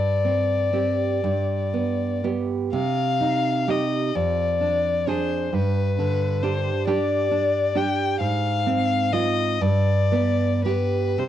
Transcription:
Already playing: G2 D5
0.25 C4
0.73 C4 G4
1.24 G2
1.74 B3
2.24 B3 G4
2.73 C3 F5
3.21 D#4
3.68 D#4 G4 D#5
4.15 F2 D5
4.60 D4
5.07 D4 G#4 C5
5.53 G2 B4
5.98 D3
6.43 D4 G4 C5
6.87 D4 G4 D5
7.31 D4
7.75 D4 G4 G5
8.20 G#2 F5
8.67 C4
9.13 C4 F4 D#5
9.61 G2 D5
10.12 B3
10.64 B3 G4 B4
11.18 C3 C5

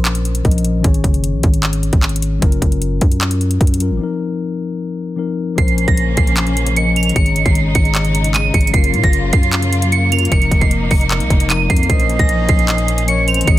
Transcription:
Already playing: A#1 F3 C#4 A#4 C5
0.05 clap, closed hi-hat
0.15 closed hi-hat
0.25 closed hi-hat
0.35 closed hi-hat
0.43 A#1 F3 C#4 A#4 D#5, kick, closed hi-hat
0.51 closed hi-hat
0.58 closed hi-hat
0.65 closed hi-hat
0.81 G#1 D#3 C#4, kick, closed hi-hat
0.85 G#4 C#5
0.94 closed hi-hat
1.04 F#1, kick, closed hi-hat
1.14 closed hi-hat
1.24 closed hi-hat
1.34 A#1
1.43 G#1, kick, closed hi-hat
1.54 closed hi-hat
1.63 clap, closed hi-hat
1.73 closed hi-hat
1.83 closed hi-hat
1.93 G#1, kick, closed hi-hat
2.03 clap, closed hi-hat
2.09 closed hi-hat
2.16 closed hi-hat
2.22 closed hi-hat
2.39 F#1 F#3 C#4, kick, closed hi-hat
2.43 F4 A#4
2.52 closed hi-hat
2.62 F#1, kick, closed hi-hat
2.72 closed hi-hat
2.82 closed hi-hat
3.01 F#2, kick, closed hi-hat
3.12 closed hi-hat
3.21 clap, closed hi-hat
3.31 closed hi-hat
3.41 closed hi-hat
3.51 closed hi-hat
3.61 F#2, kick, closed hi-hat
3.67 closed hi-hat
3.74 closed hi-hat
3.79 F#3 C#4 F4 A#4, closed hi-hat
3.90 G#1
3.97 F3 C4
4.01 D#4 A#4
5.16 F3 C4 D#4 A#4
5.55 A#1 C#3 F3 A#3 C#4 C7, kick, closed hi-hat
5.60 A#4 C5
5.68 closed hi-hat
5.78 closed hi-hat
5.88 A#1 A#6, kick, closed hi-hat
5.97 closed hi-hat
6.17 A#1 C7, kick, closed hi-hat
6.27 closed hi-hat
6.37 clap, closed hi-hat
6.47 closed hi-hat
6.57 closed hi-hat
6.67 closed hi-hat
6.75 F3 C#4 A#4 D#5 C#7, closed hi-hat
6.96 F7, closed hi-hat
7.03 closed hi-hat
7.09 D#3, closed hi-hat
7.15 G#1 C#3 D#3 G#3 C#4 D#4 G#4 C#7, kick, closed hi-hat
7.19 C#5
7.26 closed hi-hat
7.36 closed hi-hat
7.45 G#1 C7, kick, closed hi-hat
7.55 closed hi-hat
7.75 G#1 C#7, kick, closed hi-hat
7.85 closed hi-hat
7.95 clap, closed hi-hat
8.05 closed hi-hat
8.15 closed hi-hat
8.24 closed hi-hat
8.34 D#7, clap, closed hi-hat
8.54 G#1 C#7, kick, closed hi-hat
8.61 closed hi-hat
8.67 F#3, closed hi-hat
8.73 F#1 F#3 A#3 C#4 F4 C7, kick, closed hi-hat
8.77 A#4
8.84 closed hi-hat
8.94 A#2, closed hi-hat
9.04 F#1 A#6, kick, closed hi-hat
9.13 closed hi-hat
9.33 F#2 C7, kick, closed hi-hat
9.43 closed hi-hat
9.53 clap, closed hi-hat
9.62 closed hi-hat
9.73 closed hi-hat
9.82 closed hi-hat
9.92 C#7, closed hi-hat
10.11 F#3 C#4 F4 A#4 F7, closed hi-hat
10.19 closed hi-hat
10.25 F3, closed hi-hat
10.31 F1 A#2 F3 C4 D#4 C#7, kick, closed hi-hat
10.35 A#4
10.42 closed hi-hat
10.51 F1, kick, closed hi-hat
10.61 C7, kick, closed hi-hat
10.71 closed hi-hat
10.91 F1 C#7, kick, open hi-hat
11.01 closed hi-hat
11.11 clap, closed hi-hat
11.20 C2, closed hi-hat
11.30 F1, kick, closed hi-hat
11.40 closed hi-hat
11.47 F3 C4 D#4 A#4 D#7, clap, closed hi-hat
11.70 F2 C7, kick, closed hi-hat
11.77 closed hi-hat
11.83 closed hi-hat
11.87 A#1 F3 C#4 D#5 C7, kick, closed hi-hat
11.91 A#4 C5
12.00 closed hi-hat
12.10 closed hi-hat
12.19 A#1 A#6, kick, closed hi-hat
12.29 closed hi-hat
12.49 A#1 C7, kick, closed hi-hat
12.59 closed hi-hat
12.68 clap, closed hi-hat
12.78 closed hi-hat
12.88 closed hi-hat
12.98 closed hi-hat
13.06 F3 C#4 A#4 C#5 D#5 C#7, closed hi-hat
13.28 C5 F7, closed hi-hat
13.34 closed hi-hat
13.41 D#3, closed hi-hat
13.46 G#1 C#3 D#3 G#3 C#4 D#4 G#4 D#5 C#7, kick, closed hi-hat
13.50 C#5

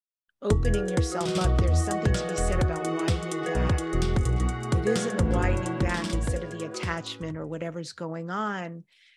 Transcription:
0.50 E1 E3 E4 F#4 F#5, kick, closed hi-hat
0.65 E1 B4, closed hi-hat
0.74 G#4, closed hi-hat
0.88 B4, closed hi-hat
0.94 E4 F#4, kick, closed hi-hat
1.11 F#4 D#5, closed hi-hat
1.21 snare, closed hi-hat
1.25 snare
1.28 snare
1.35 snare, closed hi-hat
1.41 B1 E4, snare, closed hi-hat
1.59 E4, kick, closed hi-hat
1.67 E2, closed hi-hat
1.85 G#4, closed hi-hat
1.91 E4, closed hi-hat
2.05 B1 B4, kick, closed hi-hat
2.14 G#4, snare, closed hi-hat
2.29 B4, closed hi-hat
2.38 E1 E4, closed hi-hat
2.52 E1 F#4, closed hi-hat
2.61 kick, closed hi-hat
2.76 closed hi-hat
2.85 E4, closed hi-hat
2.99 E4, closed hi-hat
3.08 kick, snare, closed hi-hat
3.23 closed hi-hat
3.31 E4, closed hi-hat
3.46 B4, closed hi-hat
3.55 B1 G#4, closed hi-hat
3.69 B4, kick, closed hi-hat
3.78 E4, closed hi-hat
3.93 E1 F#4, closed hi-hat
4.02 snare, closed hi-hat
4.16 kick, closed hi-hat
4.19 closed hi-hat
4.21 closed hi-hat
4.23 B2 E4, closed hi-hat
4.25 B1, closed hi-hat
4.33 closed hi-hat
4.36 E4, closed hi-hat
4.40 B1, closed hi-hat
4.49 A3, closed hi-hat
4.63 closed hi-hat
4.72 E4, kick, closed hi-hat
4.87 B4, closed hi-hat
4.96 G#4, snare, closed hi-hat
5.10 D4 E4 B4 C#5, closed hi-hat
5.19 A1 E4, kick, closed hi-hat
5.34 F#4, closed hi-hat
5.42 F#1, closed hi-hat
5.57 closed hi-hat
5.66 E4, closed hi-hat
5.80 F#1 E4, kick, closed hi-hat
5.89 snare, closed hi-hat
5.94 snare
5.97 snare
6.04 snare, closed hi-hat
6.10 A1 A2 E4, snare, closed hi-hat
6.27 A1 B4, kick, closed hi-hat
6.36 G#4, closed hi-hat
6.51 B4, closed hi-hat
6.60 E4, closed hi-hat
6.74 F#4, closed hi-hat
6.83 kick, snare, closed hi-hat
6.96 C#4, closed hi-hat
7.07 E4, closed hi-hat
7.21 A1 E4, closed hi-hat
7.30 kick, closed hi-hat
7.44 closed hi-hat
7.53 A4, closed hi-hat
7.68 A1 E4, closed hi-hat
7.74 snare, closed hi-hat
7.77 E4, snare, closed hi-hat
7.82 snare, closed hi-hat
7.88 B4, snare
7.91 kick, snare, closed hi-hat
7.94 snare, closed hi-hat
7.96 snare
7.98 snare

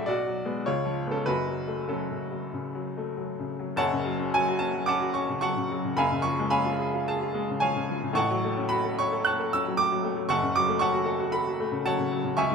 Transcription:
Already playing: A1 A2 A3 C#4 F#4 G#4 D5 E5
0.06 B1 F#4 D5
0.27 F#3
0.45 G#3 B3
0.66 C#2 F4 C#5
0.85 F3
1.07 G#3 B3
1.11 C#4 A4
1.26 F#1 F#2 F#4 B4
1.48 F#3
1.68 A3
1.89 F#3 C#4 A4
2.11 C#3
2.31 F#3
2.54 C#3
2.75 F#3
2.98 A3
3.17 F#3
3.40 C#3
3.59 F#3
3.76 F#1 F#2 C#5 F#5 A5
3.92 C#3
4.06 F#3
4.19 C#4
4.34 F#3 G#5
4.48 F#4
4.59 C#4 A5
4.74 F#3
4.86 C#4 F#5 A5 D6
5.00 F#4
5.14 C#4 C#6
5.29 C#3
5.41 F#3 F#5 A5 C#6
5.57 C#3
5.72 F#3
5.85 C#3
5.97 F#1 F#2 F5 G#5 B5
6.12 C#3
6.22 F3 C#6
6.39 G#3
6.50 C#4 F5 G#5 B5
6.65 F4
6.79 G#4
6.94 F4
7.08 G#4 A5
7.21 F4
7.34 G#3
7.50 C#3
7.60 F3 C#5 F5 G#5
7.76 C#3
7.89 F3
8.03 C#3
8.13 A1 A2 F#5 A5 C#6
8.31 F#3
8.45 A3
8.57 C#4
8.69 F#4 B5
8.85 A4
8.99 C#5 C#6
9.12 A4
9.25 C#5 A5 C#6 F#6
9.40 A4
9.53 C#4 E6
9.68 F#3
9.77 A3 D6
9.92 F#3
10.04 A3
10.17 F#3
10.29 F#1 F#2 F#5 A5 C#6
10.43 C#3
10.56 F#3 D6
10.69 A3
10.79 C#4 F#5 A5 C#6
10.93 F#4
11.05 A4
11.20 F#4
11.32 A4 B5
11.47 F#4
11.60 A3
11.72 C#3
11.86 F#3 C#5 F#5 A5
11.99 C#3
12.12 F#3
12.25 C#3
12.37 C#2 E5 G#5 C#6
12.50 G#2

